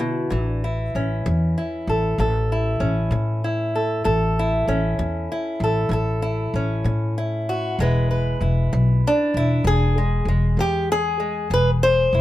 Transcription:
Already playing: upright bass D3, steel-string acoustic guitar E4
0.00 steel-string acoustic guitar B2
0.30 upright bass A1, steel-string acoustic guitar A2 E3
0.45 steel-string acoustic guitar D4
0.64 steel-string acoustic guitar E4
0.95 upright bass A1, steel-string acoustic guitar C#4
1.26 upright bass E2, steel-string acoustic guitar A2
1.58 steel-string acoustic guitar E4
1.87 upright bass A1, steel-string acoustic guitar A4
2.18 upright bass A1, steel-string acoustic guitar A2 A4
2.52 steel-string acoustic guitar E4
2.80 upright bass A1, steel-string acoustic guitar C#4
3.11 upright bass A2, steel-string acoustic guitar A2
3.44 steel-string acoustic guitar E4
3.75 steel-string acoustic guitar A4
4.04 upright bass A1, steel-string acoustic guitar A2 A4
4.39 steel-string acoustic guitar E4
4.67 upright bass A1, steel-string acoustic guitar C#4
4.99 upright bass E2, steel-string acoustic guitar A2
5.32 steel-string acoustic guitar E4
5.60 upright bass A1, steel-string acoustic guitar A4
5.89 upright bass A1, steel-string acoustic guitar A2 A4
6.22 steel-string acoustic guitar E4
6.54 upright bass A1, steel-string acoustic guitar C#4
6.84 upright bass A2, steel-string acoustic guitar A2
7.18 steel-string acoustic guitar E4
7.49 steel-string acoustic guitar F#4
7.79 upright bass E1, steel-string acoustic guitar E3 G#3 E4 B4
8.11 steel-string acoustic guitar B4
8.41 upright bass E1, steel-string acoustic guitar E4
8.73 upright bass B1, steel-string acoustic guitar E3
9.07 steel-string acoustic guitar D4
9.34 upright bass E1, steel-string acoustic guitar E4
9.64 upright bass E1, steel-string acoustic guitar E3 G#4
9.98 steel-string acoustic guitar G#3
10.25 upright bass E1, steel-string acoustic guitar G#3
10.57 upright bass E2, steel-string acoustic guitar E3 G4
10.92 steel-string acoustic guitar G#4
11.20 steel-string acoustic guitar G#3
11.50 upright bass E1, steel-string acoustic guitar E3 B4
11.83 steel-string acoustic guitar C5
12.13 upright bass E1, steel-string acoustic guitar E4

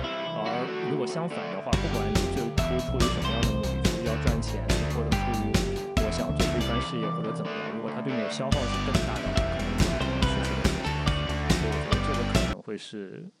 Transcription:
0.03 overdriven electric guitar C3 E3 G3, clean electric guitar E4
0.25 overdriven electric guitar C3 E3
0.46 overdriven electric guitar C3 E3 G3, clean electric guitar F#4
0.67 overdriven electric guitar D3 A3 D4
0.88 overdriven electric guitar D3 A3
1.09 overdriven electric guitar D3 A3
1.30 overdriven electric guitar D3 A3 D4
1.52 overdriven electric guitar D3 A3
1.72 fingered electric bass G1, overdriven electric guitar G2 D3 G3, clean electric guitar G4, kick, crash
1.93 overdriven electric guitar G2 D3, closed hi-hat
2.15 fingered electric bass F1, overdriven electric guitar G2 D3, kick, snare, closed hi-hat
2.36 overdriven electric guitar G2 D3, closed hi-hat
2.57 fingered electric bass E1, overdriven electric guitar E2 B2 E3, clean electric guitar E5, kick, closed hi-hat
2.78 overdriven electric guitar E2 B2, closed hi-hat
2.88 fingered electric bass B1
2.99 overdriven electric guitar E2 B2 E3, clean electric guitar D5, kick, snare, closed hi-hat
3.20 fingered electric bass C2, overdriven electric guitar C3 E3 G3, closed hi-hat
3.25 clean electric guitar C5
3.41 overdriven electric guitar C3 E3, kick, closed hi-hat
3.63 fingered electric bass C2, overdriven electric guitar C3 E3, closed hi-hat
3.84 overdriven electric guitar C3 E3, kick, snare, closed hi-hat
4.05 fingered electric bass D2, overdriven electric guitar D3 A3 D4, closed hi-hat
4.27 overdriven electric guitar D3 A3, kick, closed hi-hat
4.38 fingered electric bass A1
4.47 overdriven electric guitar D3 A3, closed hi-hat
4.68 overdriven electric guitar D3 A3 D4, kick, snare, closed hi-hat
4.80 fingered electric bass D2
4.90 overdriven electric guitar D3 A3, closed hi-hat
5.12 fingered electric bass G1, overdriven electric guitar G2 D3 G3, clean electric guitar G4, kick, closed hi-hat
5.33 overdriven electric guitar G2 D3, closed hi-hat
5.54 fingered electric bass F#1, overdriven electric guitar G2 D3, kick, snare, closed hi-hat
5.76 overdriven electric guitar G2 D3, closed hi-hat
5.97 fingered electric bass E1, overdriven electric guitar E2 B2 E3, clean electric guitar E5, kick, closed hi-hat
6.18 overdriven electric guitar E2 B2, closed hi-hat
6.29 fingered electric bass D2
6.40 overdriven electric guitar E2 B2 E3, clean electric guitar E5, kick, snare, closed hi-hat
6.60 fingered electric bass C2, overdriven electric guitar C3 E3 G3, clean electric guitar D5, closed hi-hat
6.82 overdriven electric guitar C3 E3
7.03 overdriven electric guitar C3 E3
7.24 overdriven electric guitar C3 E3
7.45 overdriven electric guitar D3 A3 D4
7.67 overdriven electric guitar D3 A3
7.88 overdriven electric guitar D3 A3
8.08 overdriven electric guitar D3 A3 D4
8.31 overdriven electric guitar D3 A3
8.52 fingered electric bass G1, overdriven electric guitar G2 D3 G3 B3 D4 G4, clean electric guitar D5, kick, crash
8.73 overdriven electric guitar G2 D3 G3 B3 D4 G4, ride
8.94 fingered electric bass B1, overdriven electric guitar G2 D3 G3 B3 D4 G4, clean electric guitar E5, kick, snare, clap, ride
9.15 overdriven electric guitar G2 D3 G3 B3 D4 G4, ride
9.26 fingered electric bass F#1
9.36 fingered electric bass E1, overdriven electric guitar E2 B2 E3 G3 B3 G4, clean electric guitar E5, kick, ride
9.56 fingered electric bass E1, overdriven electric guitar E2 B2 E3 G3 B3 G4, ride
9.78 overdriven electric guitar E2 B2 E3 G3 B3 G4, kick, snare, clap, ride
9.91 fingered electric bass B1
9.99 fingered electric bass C2, overdriven electric guitar C3 E3 G3 C4 G4, clean electric guitar C5, ride
10.20 overdriven electric guitar C3 E3 G3 C4 G4, clean electric guitar B4, kick, ride
10.42 overdriven electric guitar C3 E3 G3 C4 G4, ride
10.63 fingered electric bass C#2, overdriven electric guitar C3 E3 G3 C4 G4, kick, snare, clap, ride
10.84 fingered electric bass D2, overdriven electric guitar D3 A3 D4 F#4, clean electric guitar A4, ride
11.06 overdriven electric guitar D3 A3 D4 F#4, clean electric guitar D5, kick, ride
11.28 fingered electric bass D2, overdriven electric guitar D3 A3 D4 F#4, ride
11.48 overdriven electric guitar D3 A3 D4 F#4, kick, snare, clap, ride
11.60 fingered electric bass D2
11.70 overdriven electric guitar D3 A3 D4 F#4, ride
11.91 fingered electric bass G1, overdriven electric guitar G2 D3 G3 B3 D4 G4, clean electric guitar D5, kick, ride
12.12 overdriven electric guitar G2 D3 G3 B3 D4 G4, ride
12.34 fingered electric bass B1, overdriven electric guitar G2 D3 G3 B3 D4 G4, clean electric guitar E5, kick, snare, clap, ride

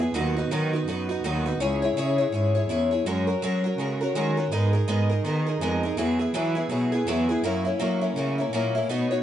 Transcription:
Already playing: cello E2
0.00 twelve-string acoustic guitar B3 E4 G#4
0.14 cello D#2, twelve-string acoustic guitar D#3 F#3 B3 D#4 F#4
0.36 twelve-string acoustic guitar B3 D#4 F#4
0.51 cello D#3, twelve-string acoustic guitar D#3 F#3 B3 D#4 F#4
0.73 twelve-string acoustic guitar B3 D#4 F#4
0.87 cello F#2, twelve-string acoustic guitar F#3 B3 D#4 F#4
1.09 twelve-string acoustic guitar B3 D#4 F#4
1.23 cello D#2, twelve-string acoustic guitar D#3 F#3 B3 D#4 F#4
1.46 twelve-string acoustic guitar B3 D#4 F#4
1.60 cello C#2, twelve-string acoustic guitar C#4 E4 G#4 C#5
1.82 twelve-string acoustic guitar E4 G#4 C#5
1.97 cello C#3, twelve-string acoustic guitar C#4 E4 G#4 C#5
2.18 twelve-string acoustic guitar E4 G#4 C#5
2.32 cello G#2, twelve-string acoustic guitar C#4 E4 G#4 C#5
2.55 twelve-string acoustic guitar E4 G#4 C#5
2.69 cello E2, twelve-string acoustic guitar C#4 E4 G#4 C#5
2.91 twelve-string acoustic guitar E4 G#4 C#5
3.06 cello F#2, twelve-string acoustic guitar F#3 G#3 C#4 F#4 A#4
3.27 twelve-string acoustic guitar C#4 F#4 A#4
3.42 twelve-string acoustic guitar F#3 G#3 C#4 F#4 A#4, cello F#3
3.64 twelve-string acoustic guitar C#4 F#4 A#4
3.78 cello C#3, twelve-string acoustic guitar G#3 C#4 F#4 A#4
4.01 twelve-string acoustic guitar C#4 F#4 A#4
4.15 cello D#3, twelve-string acoustic guitar F#3 G#3 C#4 F#4 A#4
4.37 twelve-string acoustic guitar C#4 F#4 A#4
4.52 cello G#2, twelve-string acoustic guitar G#3 B3 D#4 G#4 A#4
4.73 twelve-string acoustic guitar D#4 G#4 A#4
4.88 cello G#2, twelve-string acoustic guitar G#3 B3 D#4 G#4 A#4
5.10 twelve-string acoustic guitar D#4 G#4 A#4
5.25 cello D#3, twelve-string acoustic guitar B3 D#4 G#4 A#4
5.47 twelve-string acoustic guitar D#4 G#4 A#4
5.61 cello F2, twelve-string acoustic guitar G#3 B3 D#4 G#4 A#4
5.83 twelve-string acoustic guitar D#4 G#4 A#4
5.97 cello E2, twelve-string acoustic guitar E3 F#3 B3 E4 G#4
6.19 twelve-string acoustic guitar B3 E4 G#4
6.34 twelve-string acoustic guitar E3 F#3 B3 E4 G#4, cello E3
6.55 twelve-string acoustic guitar B3 E4 G#4
6.69 cello B2, twelve-string acoustic guitar F#3 B3 E4 G#4
6.92 twelve-string acoustic guitar B3 E4 G#4
7.07 cello E2, twelve-string acoustic guitar E3 F#3 B3 E4 G#4
7.29 twelve-string acoustic guitar B3 E4 G#4
7.43 cello F#2, twelve-string acoustic guitar F#3 A#3 C#4 E4
7.65 twelve-string acoustic guitar A#3 C#4 E4
7.79 twelve-string acoustic guitar F#3 A#3 C#4 E4, cello F#3
8.01 twelve-string acoustic guitar A#3 C#4 E4
8.16 cello C#3, twelve-string acoustic guitar F#3 A#3 C#4 E4
8.38 twelve-string acoustic guitar A#3 C#4 E4
8.53 cello A#2, twelve-string acoustic guitar F#3 A#3 C#4 E4
8.75 twelve-string acoustic guitar A#3 C#4 E4
8.89 cello B2, twelve-string acoustic guitar B3 D#4 F#4 C#5
9.11 twelve-string acoustic guitar D#4 F#4 C#5

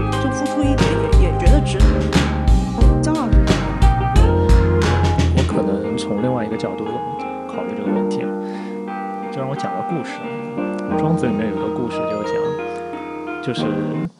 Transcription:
Already playing: picked electric bass G#1, reed electric piano G#3 D#4 G4 C5, analog synth pad G#3 C4 G4
0.00 clean electric guitar G#4
0.12 clean electric guitar C5, closed hi-hat
0.46 closed hi-hat
0.63 picked electric bass G#1
0.79 clean electric guitar A#4, snare, clap, closed hi-hat
1.12 picked electric bass G#1, kick, closed hi-hat
1.46 picked electric bass C2, kick, closed hi-hat
1.80 picked electric bass D2, reed electric piano G#3 D#4 G4, kick, clap, closed hi-hat
1.84 reed electric piano C5
2.00 snare
2.13 picked electric bass D2, snare, clap, closed hi-hat
2.48 picked electric bass B1, kick, open hi-hat
2.78 picked electric bass C2, reed electric piano A#3 D4 G4, kick, closed hi-hat
2.83 analog synth pad C3 A#3 D#4, reed electric piano D#4 C5
3.15 closed hi-hat
3.32 picked electric bass C2, kick
3.48 picked electric bass G1, snare, clap, closed hi-hat
3.82 picked electric bass A#1, clean electric guitar G4, kick, closed hi-hat
4.01 clean electric guitar G4
4.15 picked electric bass F2, analog synth pad D#3 G#3 F4, reed electric piano G#3 D#4 F4, clean electric guitar A#4, kick, closed hi-hat
4.20 reed electric piano C5
4.49 picked electric bass F2, kick, clap, closed hi-hat
4.82 picked electric bass F1, clean electric guitar G#4, snare, clap
5.03 snare
5.16 picked electric bass E1, snare
5.37 snare
5.50 reed electric piano F2 G#3 D#4, clean electric guitar F2
5.54 reed electric piano G4 A#4
5.84 clean electric guitar A#3
6.18 clean electric guitar G#4
6.52 clean electric guitar A#3
6.86 clean electric guitar G#4
7.19 clean electric guitar C4
7.53 clean electric guitar A#3
7.85 clean electric guitar G2, reed electric piano G3 D4 F4
7.89 reed electric piano A4
7.96 reed electric piano A#4
8.20 clean electric guitar G2
8.53 clean electric guitar A#3
8.88 clean electric guitar G4
9.23 clean electric guitar A#3
9.56 clean electric guitar G4
9.90 clean electric guitar C4
10.09 clean electric guitar D4
10.24 clean electric guitar A#3
10.57 reed electric piano G3 D4 F4 C5, clean electric guitar D4
10.88 reed electric piano F2 G#3 D#4 G5, clean electric guitar F3
10.94 reed electric piano A#4
11.23 clean electric guitar D#4
11.57 clean electric guitar A#4
11.90 clean electric guitar D#4, vibraphone D#5
12.10 vibraphone C5
12.24 clean electric guitar A#4, vibraphone A#4
12.45 vibraphone G#4
12.59 clean electric guitar F4
12.93 clean electric guitar D#4
13.27 clean electric guitar F4
13.57 reed electric piano D#3 A#3 D#4 G4, clean electric guitar D#3
13.63 reed electric piano C5
13.94 clean electric guitar C4

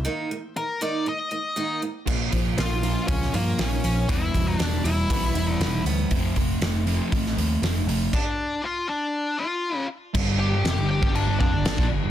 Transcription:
0.05 steel-string acoustic guitar D#3 A#3 D#4
0.31 steel-string acoustic guitar D#3 A#3
0.56 steel-string acoustic guitar D#3 A#3, lead electric guitar A#4
0.81 steel-string acoustic guitar D#3 A#3 D#4, lead electric guitar D5
1.06 steel-string acoustic guitar D#3 A#3, lead electric guitar D#5
1.31 steel-string acoustic guitar D#3 A#3
1.56 steel-string acoustic guitar D#3 A#3 D#4
1.82 steel-string acoustic guitar D#3 A#3
2.06 picked electric bass A#1, distorted electric guitar A#2 F3 A#3, steel-string acoustic guitar A#2, kick, crash
2.32 picked electric bass A#1, distorted electric guitar A#2 F3, steel-string acoustic guitar F3, kick, open hi-hat
2.57 picked electric bass A#1, distorted electric guitar A#2 F3, steel-string acoustic guitar A#3, lead electric guitar F4 F5, snare, open hi-hat
2.82 distorted electric guitar A#2 F3 A#3, steel-string acoustic guitar F4, open hi-hat
3.07 picked electric bass C#2, distorted electric guitar A#2 F3, lead electric guitar C#4 C#5, steel-string acoustic guitar C#4, kick, open hi-hat
3.22 snare
3.33 picked electric bass G2, distorted electric guitar A#2 F3, lead electric guitar A#3 A#4, steel-string acoustic guitar F4, open hi-hat
3.58 picked electric bass A#1, distorted electric guitar A#2 F3, steel-string acoustic guitar A#3, lead electric guitar C#4 C#5, snare, open hi-hat
3.84 picked electric bass A#1, distorted electric guitar A#2 F3, steel-string acoustic guitar C#4, open hi-hat
4.08 picked electric bass E1, steel-string acoustic guitar E2, distorted electric guitar E3 G3 B3, lead electric guitar E4 E5, kick, open hi-hat
4.34 picked electric bass E1, steel-string acoustic guitar B2, distorted electric guitar E3 G3, kick, open hi-hat
4.47 lead electric guitar D4 D5
4.59 picked electric bass E1, distorted electric guitar E3 G3, steel-string acoustic guitar G3, snare, open hi-hat
4.84 picked electric bass E1, distorted electric guitar E3 G3, lead electric guitar E4 E5, steel-string acoustic guitar E4, open hi-hat
5.10 picked electric bass B1, distorted electric guitar E3 G3 B3, steel-string acoustic guitar B3, kick, open hi-hat
5.35 picked electric bass E1, distorted electric guitar E3 G3, steel-string acoustic guitar E4, open hi-hat
5.52 lead electric guitar D5
5.60 picked electric bass E1, distorted electric guitar E3 G3, steel-string acoustic guitar G3, snare, open hi-hat
5.85 picked electric bass D2, distorted electric guitar E3 G3, steel-string acoustic guitar B3, open hi-hat
6.11 picked electric bass F1, distorted electric guitar F3 A3 C4, kick, open hi-hat
6.36 picked electric bass F1, distorted electric guitar F3 A3, kick, open hi-hat
6.61 picked electric bass F1, distorted electric guitar F3 A3, snare, open hi-hat
6.86 distorted electric guitar F3 A3 C4, open hi-hat
7.12 picked electric bass A1, distorted electric guitar F3 A3, kick, open hi-hat
7.26 snare
7.37 picked electric bass D#2, distorted electric guitar F3 A3, open hi-hat
7.62 picked electric bass F1, distorted electric guitar F3 A3, snare, open hi-hat
7.86 picked electric bass F1, distorted electric guitar F3 A3, open hi-hat
8.13 lead electric guitar D4 D5, kick, crash
8.64 lead electric guitar F4 F5
8.89 lead electric guitar D4 D5
9.39 lead electric guitar F4 F5
10.14 picked electric bass G1, distorted electric guitar G2 D3 G3, kick, crash
10.39 lead electric guitar G4 G5
10.52 picked electric bass G1, distorted electric guitar G2 D3
10.64 picked electric bass F1, distorted electric guitar F2 C3, snare, crash
10.77 picked electric bass G1, distorted electric guitar G2 D3
10.91 lead electric guitar G4 G5
11.01 picked electric bass G1, distorted electric guitar G2 D3 G3, kick
11.15 lead electric guitar D4 D5, crash
11.27 picked electric bass G1, distorted electric guitar G2 D3
11.39 picked electric bass F2, distorted electric guitar F3 C4, lead electric guitar D4 D5, kick
11.52 picked electric bass G1, distorted electric guitar G2 D3
11.65 picked electric bass G1, distorted electric guitar G2 D3, snare, crash
11.78 picked electric bass A#1, distorted electric guitar A#2 F3, kick, snare
11.89 picked electric bass G1, distorted electric guitar G2 D3
12.03 picked electric bass G1, distorted electric guitar G2 D3

